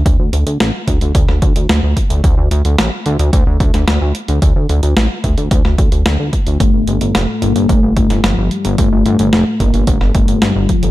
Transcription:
<<
  \new Staff \with { instrumentName = "Soft synth lead" } { \time 4/4 \key d \minor \tempo 4 = 110 r1 | r1 | r1 | a8 a4 bes8 a8 a8 f8 g8 |
a8 a4 bes8 a8 a8 g8 f8 | }
  \new Staff \with { instrumentName = "Analog synth bass" } { \clef bass \time 4/4 \key d \minor d,16 d,16 d,16 d,16 a,,16 r16 d,16 d,16 d,16 d,16 d,16 d,16 d,16 d,16 r16 d,16 | d,16 d,16 d,16 d,16 a,,16 r16 d,16 d,16 d,16 d,16 d,16 d,16 d,16 d,16 r16 d,16 | d,16 d,16 d,16 d,16 a,,16 r16 d,16 d,16 d,16 d,16 d,16 d,16 d,16 d,16 r16 d,16 | g,,16 g,,16 g,,16 g,,16 f,,16 r16 g,,16 g,,16 g,,16 g,,16 g,,16 g,,16 g,,16 g,,16 r16 g,,16 |
g,,16 g,,16 g,,16 g,,16 f,,16 r16 g,,16 g,,16 g,,16 g,,16 g,,16 g,,16 g,,16 g,,16 r16 g,,16 | }
  \new DrumStaff \with { instrumentName = "Drums" } \drummode { \time 4/4 <hh bd>8 hh16 hh16 <hh sn>8 <hh bd>16 hh16 <hh bd>16 sn16 <hh bd>16 hh16 <hh sn>8 <hh bd>16 hh16 | <hh bd>8 hh16 hh16 <hh sn>8 hh16 hh16 <hh bd>8 <hh bd>16 <hh sn>16 <hh sn>8 hh16 hh16 | <hh bd>8 hh16 hh16 <hh sn>8 <hh bd>16 hh16 <hh bd>16 sn16 <hh bd>16 hh16 <hh sn>8 <hh bd>16 hh16 | <hh bd>8 hh16 hh16 <hh sn>8 hh16 hh16 <hh bd>8 <hh bd>16 <hh sn>16 <hh sn>8 hh16 hh16 |
<hh bd>8 hh16 hh16 <hh sn>8 <hh bd>16 hh16 <hh bd>16 sn16 <hh bd>16 hh16 <hh sn>8 <hh bd>16 hh16 | }
>>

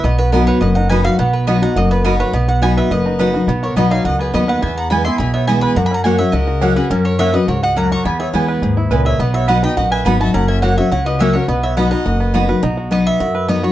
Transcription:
<<
  \new Staff \with { instrumentName = "Mandolin" } { \time 4/4 \key b \major \tempo 4 = 210 dis''8 b'8 ais'8 cis''8 dis''8 fis''8 gis''8 eis''8 | fis''8 b'8 dis''8 fis''8 dis''8 b'8 ais'8 cis''8 | dis''8 fis''8 gis''8 e''8 dis''2 | r8 cis''8 dis''8 eis''8 fis''8 b'8 dis''8 fis''8 |
gis''8 ais''8 b''8 c'''8 b''8 e''8 gis''8 b''8 | \tuplet 3/2 { ais''8 b''8 ais''8 } gis''8 e''8 dis''4. b'8 | ais'8 cis''8 e''8 dis''8 cis''8 fis''8 ais''8 cis'''8 | b''8 e''8 r2 r8 e''8 |
dis''8 e''8 fis''8 g''8 fis''8 gis''8 b''8 a''8 | ais''8 gis''8 fis''8 e''8 fis''8 dis''8 e''8 cis''8 | dis''8 e''8 fis''8 fis''4. r4 | r4 dis''8 e''4. dis''8 cis''8 | }
  \new Staff \with { instrumentName = "Fiddle" } { \time 4/4 \key b \major r1 | r1 | r2 b'2 | r8 ais'8 b'8 cis''8 dis''8 gis'8 b'8 dis''8 |
e''8 fis''8 gis''8 gis''8 gis''8 cis''8 e''8 gis''8 | \tuplet 3/2 { fis''8 gis''8 fis''8 } cis''8 cis''8 ais'4. gis'8 | fis'8 ais'8 cis''8 b'8 ais'8 dis''8 fis''8 ais''8 | gis''8 cis''8 r2 r8 cis''8 |
b'8 cis''8 dis''8 dis''8 dis''8 e''8 fis''8 e''8 | fis''8 e''8 cis''8 cis''8 cis''8 b'8 cis''8 ais'8 | b'8 cis''8 dis''8 dis''4. r4 | r1 | }
  \new Staff \with { instrumentName = "Mandolin" } { \time 4/4 \key b \major r4 <b fis' dis'' b''>8 r4. <b fis' dis'' b''>8 r8 | r4 <b fis' dis'' b''>8 r4. <b fis' dis'' b''>8 r8 | r4 <b fis' dis'' b''>8 r4. <b fis' dis'' b''>8 r8 | r4 <b fis' dis'' b''>8 r4. <b fis' dis'' b''>8 r8 |
r4 <b e' b' gis''>8 r4. <b e' b' gis''>8 r8 | r4 <ais fis' cis'' fis''>8 r4. <ais fis' cis'' fis''>8 r8 | r4 <ais fis' cis'' fis''>8 r4. <ais fis' cis'' fis''>8 r8 | r4 <b e' b' gis''>8 r4. <b e' b' gis''>8 r8 |
r4 <b fis' dis'' b''>8 r4. <b fis' dis'' b''>8 r8 | r4 <ais fis' cis'' fis''>8 r4. <ais fis' cis'' fis''>8 r8 | r4 <b fis' dis'' b''>8 r4. <b fis' dis'' b''>8 r8 | r1 | }
  \new Staff \with { instrumentName = "Five-string banjo" } { \time 4/4 \key b \major b8 fis'8 b8 b'8 fis'8 dis'8 b'8 fis'8 | b4 b8 dis'8 fis'8 b8 fis'8 b'8 | b8 fis'8 b8 b'8 fis'8 dis'8 b'8 fis'8 | b8 fis'8 b8 dis'8 fis'8 b8 fis'8 b'8 |
b4 b8 e'8 gis'8 b8 gis'8 b'8 | fis'8 cis'8 fis'8 fis'8 fis'8 fis'8 cis'8 fis'8 | cis'4 fis'8 fis'8 fis'8 fis'8 cis'8 fis'8 | b8 gis'8 b8 b'8 gis'8 e'8 b'8 gis'8 |
b8 fis'8 b'8 dis'8 fis'8 b'8 b8 fis'8 | cis'8 fis'8 fis'8 fis'8 fis'8 fis'8 cis'8 fis'8 | b8 fis'8 b8 dis'8 fis'8 b8 fis'8 b'8 | dis'8 fis'8 b4 fis'8 b'8 b8 fis'8 | }
  \new Staff \with { instrumentName = "Steel-string acoustic guitar" } { \time 4/4 \key b \major << { r4 <fis b dis' fis'>4 r4 <fis b dis' fis'>8 <dis' fis'>8 | r4 <fis b dis' fis'>8 <dis' fis'>8 r4 <fis b dis' fis'>4 | r4 <fis b dis' fis'>4 r4 <fis b dis' fis'>8 <dis' fis'>8 | r4 <fis b dis' fis'>4 r4 <fis b dis' fis'>4 |
r4 <e gis b e'>8 <b e'>8 r4 <e gis b e'>4 | r4 <fis ais cis' fis'>8 <cis' fis'>8 r4 <fis ais cis' fis'>8 <cis' fis'>8 | r4 <fis ais cis' fis'>8 <cis' fis'>8 r2 | r4 <e gis b e'>4 r2 |
r4 <fis b dis' fis'>8 <dis' fis'>8 r4 <fis b dis' fis'>8 <dis' fis'>8 | r4 <fis ais cis' fis'>8 <cis' fis'>8 r4 <fis ais cis' fis'>8 <cis' fis'>8 | r4 <fis b dis' fis'>8 <dis' fis'>8 r4 <fis b dis' fis'>8 <dis' fis'>8 | r4 <fis b dis' fis'>4 r4 <fis b dis' fis'>8 <dis' fis'>8 | } \\ { b,2 fis,2 | b,2 fis,2 | b,2 fis,2 | b,2 fis,2 |
e,2 b,2 | fis,2 cis2 | fis,2 gis,4 fis,4 | e,2 gis,4 ais,4 |
b,2 fis,2 | fis,2 cis2 | b,2 fis,2 | b,2 fis,2 | } >> }
  \new Staff \with { instrumentName = "Upright bass" } { \clef bass \time 4/4 \key b \major b,,2 fis,,2 | b,,2 fis,,2 | b,,2 fis,,2 | b,,4 b,,4 cis,4 dis,4 |
e,2 b,,2 | fis,2 cis,2 | fis,2 cis,2 | e,4 e,4 dis,4 cis,4 |
b,,2 ais,,4 gis,,4 | fis,,2 cis,2 | b,,2 fis,,2 | b,,2 fis,2 | }
>>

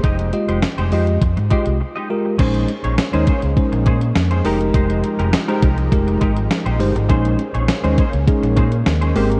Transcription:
<<
  \new Staff \with { instrumentName = "Clean electric guitar" } { \time 4/4 \key bes \dorian \tempo 4 = 102 <aes ees' g' ees''>8 r16 <aes ees' g' c''>16 r16 <aes ees' g' c''>16 <aes ees' g' c''>16 r8. <aes ees' g' c''>16 r8 <aes ees' g' ees''>16 r8 | <des' ees' aes' c''>8 r16 <des' ees' aes' des''>16 r16 <des' ees' aes' c''>16 <des' ees' aes' c''>16 r8. <des' ees' aes' c''>16 r8 <des' ees' aes' c''>16 <aes ees' g' bes'>16 r16 | <aes ees' g' c''>8 r16 <aes ees' g' bes'>16 r16 <aes ees' g' bes'>16 <aes ees' g' bes'>16 r8. <aes ees' g' bes'>16 r8 <aes ees' g' c''>16 r8 | <des' ees' aes' c''>8 r16 <des' ees' aes' des''>16 r16 <des' ees' aes' c''>16 <des' ees' aes' c''>16 r8. <des' ees' aes' c''>16 r8 <des' ees' aes' c''>16 <bes ees' g' c''>16 r16 | }
  \new Staff \with { instrumentName = "Tine electric piano" } { \time 4/4 \key bes \dorian r8 <aes f' g' ees''>8 r8 <aes f' g' ees''>8 r8 <aes f' g' ees''>8 r8 <aes f' g' bes'>8 | <aes des' ees' c''>8 r8. <aes des' ees' c''>16 r8 <aes des' ees' c''>8. r8. <aes ees' g' bes'>8~ | <aes ees' g' bes'>4 r16 <aes ees' g' c''>16 r8 <aes ees' g' bes'>8. r8. <aes ees' g' c''>16 r16 | <aes des' ees' c''>8 r8. <aes des' ees' c''>16 r8 <aes des' ees' aes'>8. r8. <aes c' g' bes'>8 | }
  \new Staff \with { instrumentName = "Analog synth pad" } { \time 4/4 \key bes \dorian r1 | <aes bes des'>2.~ <aes bes des'>8 <f aes ees' g' bes'>8~ | <f aes ees' g' bes'>1 | <aes bes des'>2.~ <aes bes des'>8 <c' g'>8 | }
  \new Staff \with { instrumentName = "Fingered electric bass" } { \clef bass \time 4/4 \key bes \dorian f,,8 r16 f,,16 r16 f,,16 f,8 f,16 aes,16 r16 c,16 r4 | bes,,8 r16 bes,,16 r16 ees,16 r16 des,16 r16 bes,,16 bes,8 f,8 f,,8 | f,,8 r16 f,,16 r8 c,8 f,,8 aes,,8 r16 bes,,16 g,,16 aes,,16 | bes,,8 r16 bes,,16 r16 ees,16 r16 des,16 r16 bes,,16 bes,8 ees,8 aes,,8 | }
  \new DrumStaff \with { instrumentName = "Drums" } \drummode { \time 4/4 <hh bd>16 hh16 hh16 hh16 <hh sn>16 hh16 hho16 hh16 <hh bd>16 hh16 <hh bd>16 hh16 r4 | <cymc hh bd>16 hh16 hh16 hh16 <hh sn>16 hh16 <hh bd>16 hh16 <hh bd>16 hh16 <hh bd>16 hh16 <hh sn>16 hh16 hho16 hh16 | <hh bd>16 hh16 hh16 hh16 <hh sn>16 hh16 <hh bd>16 hh16 <hh bd>16 hh16 <hh bd>16 hh16 <hh sn>16 hh16 hho16 hh16 | <hh bd>16 hh16 hh16 hh16 <hh sn>16 hh16 <hh bd>16 hh16 <hh bd>16 hh16 <hh bd>16 hh16 <hh sn>16 hh16 hho16 hh16 | }
>>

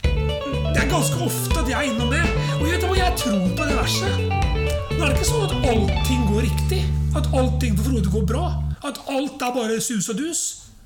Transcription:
<<
  \new Staff \with { instrumentName = "Clean electric guitar" } { \time 6/8 \key d \major \tempo 4. = 82 b'16 a'16 d''16 cis''16 b'16 e''16 a'16 b'16 cis''16 b'16 a'16 g'16 | b'16 a'16 d''16 cis''16 b'16 e''16 a'16 b'16 cis''16 b'16 a'16 g'16 | b'16 a'16 d''16 cis''16 b'16 e''16 a'16 b'16 cis''16 b'16 a'16 g'16 | b'16 a'16 d''16 cis''16 a'16 d''16 a'16 b'16 cis''16 b'16 a'16 g'16 |
<d'' fis'' a'' d'''>2.~ | <d'' fis'' a'' d'''>2. | }
  \new Staff \with { instrumentName = "Fingered electric bass" } { \clef bass \time 6/8 \key d \major d,8 r8 d,8 r16 d8 b,8. | d,8 r8 d,8 r16 d8 e,8. | a,,8 r8 a,,8 r16 a,8 fis,8. | d,8 r8 d,8 r16 d8 b,8. |
d,2.~ | d,2. | }
  \new DrumStaff \with { instrumentName = "Drums" } \drummode { \time 6/8 <hh bd>8 hh8 hh8 <hh bd sn>8 hh8 hh8 | <hh bd>8 hh8 hh8 <hh bd sn>8 hh8 hh8 | <hh bd>8 hh8 hh8 <hh bd sn>8 hh8 hh8 | <hh bd>8 hh8 hh8 bd16 bd8 bd16 bd16 tomfh16 |
<cymc bd>4. r4. | r4. r4. | }
>>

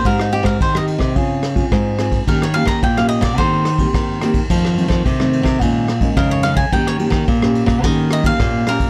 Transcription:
<<
  \new Staff \with { instrumentName = "Cavaquinho" } { \time 4/4 \key ees \mixolydian \tempo 4 = 108 bes'16 ees'16 g'16 bes'16 c''16 ees''16 r2 r8 | bes'16 des''16 f''16 bes''16 g''16 f''16 ees''16 d''16 c''2 | r2. bes'16 des''16 f''16 aes''16 | g''16 des''16 r2 ees''16 f''8. bes'8 | }
  \new Staff \with { instrumentName = "Nylon-string guitar" } { \time 4/4 \key ees \mixolydian << { <c' ees' g'>8 <c' ees' g'>8. <c' ees' g'>8. <c' f' aes'>8 r16 <c' f' aes'>8. <c' f' aes'>8 | <bes des' g'>16 r16 <bes des' g'>8 r16 <bes des' g'>8. <bes c' g'>8 r16 <bes c' g'>8. <bes c' g'>16 r16 | <ees a c'>8 <ees a c'>8. <ees a c'>8. <ees aes des'>8 r16 <ees aes des'>8. <ees aes des'>16 r16 | <bes des' g'>8 <bes des' g'>8. <bes des' g'>8. <bes des' g'>8. <bes des' g'>8. <bes des' g'>16 r16 | } \\ { aes4 ees4 des4 aes,4 | ees4 bes,4 ees4 ees4 | f,4 c4 bes,4 f,4 | ees4 bes,4 ees4 bes,4 | } >> }
  \new Staff \with { instrumentName = "Nylon-string guitar" } { \clef bass \time 4/4 \key ees \mixolydian aes,8. aes,16 ees8. c16 des4 aes,4 | ees8. ees16 bes,8. bes,16 ees4 ees4 | f8. f16 c8. c16 bes,4 des4 | ees8. ees16 bes,8. bes,16 ees4 bes,4 | }
  \new DrumStaff \with { instrumentName = "Drums" } \drummode { \time 4/4 <bd cymr>16 ss16 cymr16 <bd cymr ss>16 <bd cymr>16 ss16 cymr16 <bd cymr ss>16 <bd cymr>8 <cymr ss>16 <bd cymr>16 <bd cymr ss>8 <cymr ss>16 <bd cymr>16 | <bd cymr>16 ss16 cymr16 <bd cymr ss>16 <bd cymr>16 ss16 cymr16 <bd cymr ss>16 <bd cymr>8 <cymr ss>16 <bd cymr>16 <bd cymr ss>8 <cymr ss>16 <bd cymr>16 | <bd cymr>16 ss16 cymr16 <bd cymr ss>16 <bd cymr>16 ss16 cymr16 <bd cymr ss>16 <bd cymr>8 <cymr ss>16 <bd cymr>16 <bd cymr ss>8 <cymr ss>16 <bd cymr>16 | <bd cymr>16 ss16 cymr16 <bd cymr ss>16 <bd cymr>16 ss16 cymr16 <bd cymr ss>16 <bd cymr>8 <cymr ss>16 <bd cymr>16 <bd cymr ss>8 <cymr ss>16 <bd cymr>16 | }
>>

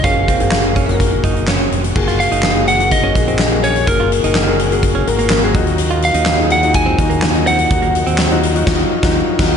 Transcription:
<<
  \new Staff \with { instrumentName = "Lead electric guitar" } { \time 4/4 \key ges \lydian \tempo 4 = 125 f''2 r2 | r8 f''4 ges''8 ees''4. des''8 | bes'2. r4 | r8 f''4 ges''8 aes''4. ges''8~ |
ges''2. r4 | }
  \new Staff \with { instrumentName = "Grand piano" } { \time 4/4 \key ges \lydian <bes ges' aes'>8 r16 <bes ges' aes'>8. r16 <bes ges' aes' bes'>4. r8. | <bes ges' aes'>4 r16 <bes ges' aes'>8 <bes ges' aes'>8 r16 <bes ges' aes'>8 r16 <bes ges' aes'>8 r16 | <bes ges' aes'>4 r16 <bes ges' aes'>8 <bes ges' aes'>8 r16 <bes ges' bes'>8 r16 <bes ges' aes'>16 <ees' f' ges'>8~ | <ees' f' ges'>4 r16 <ees' f' aes'>8 <ees' f' ges'>8 r16 <ees' f' ges'>8 r16 <ees' f' ges'>8 r16 |
<ees' ges'>4 r16 <ees' f' ges'>8 <ees' f' ges'>16 <ees' f' ges'>8 r16 <ees' f' ges'>8 r16 <ees' f' ges'>8 | }
  \new Staff \with { instrumentName = "Grand piano" } { \clef bass \time 4/4 \key ges \lydian r1 | r1 | r2. r8 ees8~ | ees4 r2 r8 ees8~ |
ees4 r2. | }
  \new Staff \with { instrumentName = "Clean electric guitar" } { \time 4/4 \key ges \lydian des'8 c'8 r8 des'8 r8 ees'8 des'8. r16 | r16 f'16 r16 ees'8. r8. des'16 r16 c'16 r8 des'16 r16 | r16 f'16 r16 ees'8. r8. des'16 r16 bes8 r8. | r16 f'16 r16 ees'8. r8. c'16 r16 bes16 r8 c'16 r16 |
r16 bes16 r16 c'8. r2 r8 | }
  \new Staff \with { instrumentName = "Tonewheel organ" } { \clef bass \time 4/4 \key ges \lydian <bes, aes ges'>1 | <bes, aes ges'>1~ | <bes, aes ges'>2.~ <bes, aes ges'>8 <ees ges ees'>8~ | <ees ges ees'>1~ |
<ees ges ees'>1 | }
  \new Staff \with { instrumentName = "Fingered electric bass" } { \clef bass \time 4/4 \key ges \lydian ges,,8. ges,,4.~ ges,,16 ges,,4 f,,8 | ges,,8. ges,,4.~ ges,,16 bes,,4. | ges,,8. ges,,4.~ ges,,16 aes,,4 ees,8~ | ees,8. ees,4.~ ees,16 ees,4. |
ees,8. ees,4~ ees,16 ees,8 r16 ees,8 r16 ees,8 | }
  \new DrumStaff \with { instrumentName = "Drums" } \drummode { \time 4/4 <hh bd>8 <hh bd>16 hh16 <hc sn>8 <hh bd>16 hh16 <hh bd>16 hh16 <hh bd>16 hh16 <hc sn>8 hh16 hh16 | <cymc bd>16 <hh sn>16 hh16 hh16 <hc sn>8 hh16 hh16 <hh bd>8 <hh bd>16 hh16 <hc sn>8 hh16 hh16 | <hh bd>8 hh16 hh16 <hc sn>8 hh16 hh16 <hh bd>8 hh16 hh16 <hc sn>8 <hh bd>16 hh16 | hh16 hh16 hh16 hh16 <hc sn>8 hh16 hh16 <hh bd>8 <hh bd>16 hh16 <hc sn>16 hh16 hh16 hh16 |
<hh bd>16 hh16 hh16 hh16 <hc sn>16 hh16 hh16 hh16 <cymc bd sn>8. <bd sn>16 r8 <cymc bd sn>8 | }
>>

